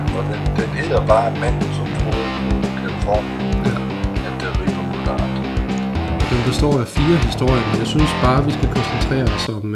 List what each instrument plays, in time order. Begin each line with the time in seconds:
0.07 picked electric bass G1, distorted electric guitar G2 D3, kick, open hi-hat
0.33 picked electric bass G1, distorted electric guitar G2 D3
0.46 kick
0.58 picked electric bass C2, distorted electric guitar G2 D3, snare, open hi-hat
0.84 picked electric bass G1, distorted electric guitar G2 D3
0.97 kick
1.09 picked electric bass G1, distorted electric guitar G2 D3, kick, open hi-hat
1.35 picked electric bass G1, distorted electric guitar G2 D3
1.48 kick
1.61 picked electric bass G1, distorted electric guitar G2 D3, snare, open hi-hat
1.86 picked electric bass A#1, distorted electric guitar G2 D3
2.00 kick
2.12 picked electric bass C2, distorted electric guitar C3 G3 C4, kick, open hi-hat
2.37 picked electric bass C2, distorted electric guitar C3 G3
2.51 kick
2.63 picked electric bass C2, distorted electric guitar C3 G3, snare, open hi-hat
2.88 picked electric bass G1, distorted electric guitar C3 G3
3.02 kick
3.14 picked electric bass C2, distorted electric guitar C3 G3, kick, open hi-hat
3.39 picked electric bass C2, distorted electric guitar C3 G3
3.53 kick
3.65 picked electric bass C2, distorted electric guitar C3 G3, snare, open hi-hat
3.90 picked electric bass G2, distorted electric guitar C3 G3
4.04 kick
4.16 picked electric bass C2, distorted electric guitar C3 G3, kick, open hi-hat
4.42 picked electric bass C2, distorted electric guitar C3 G3
4.55 kick
4.67 picked electric bass F2, distorted electric guitar C3 G3, snare, open hi-hat
4.93 picked electric bass C2, distorted electric guitar C3 G3
5.06 kick
5.18 picked electric bass C2, distorted electric guitar C3 G3, kick, open hi-hat
5.43 picked electric bass C2, distorted electric guitar C3 G3
5.57 kick
5.68 picked electric bass C2, distorted electric guitar C3 G3, snare
5.95 picked electric bass E2, distorted electric guitar C3 G3, mid tom
6.08 floor tom
6.20 picked electric bass D1, distorted electric guitar D2 A2 D3, kick, crash
6.33 kick
6.46 picked electric bass D1, distorted electric guitar D2 A2, ride
6.59 kick
6.71 snare, ride
6.96 picked electric bass F1, distorted electric guitar F2 C3 F3, kick, ride
7.22 picked electric bass D1, distorted electric guitar D2 A2, kick, ride
7.48 picked electric bass D1, distorted electric guitar D2 A2 D3, kick, ride
7.73 picked electric bass D1, distorted electric guitar D2 A2, snare, ride
7.99 picked electric bass F1, distorted electric guitar F2 C3 F3, kick, ride
8.24 picked electric bass D1, distorted electric guitar D2 A2, kick, ride
8.37 kick
8.50 picked electric bass D1, distorted electric guitar D2 A2, ride
8.63 kick
8.76 picked electric bass D1, distorted electric guitar D2 A2 D3, snare, ride
9.01 picked electric bass D1, distorted electric guitar D2 A2, kick, ride
9.27 picked electric bass F1, distorted electric guitar F2 C3 F3, kick, ride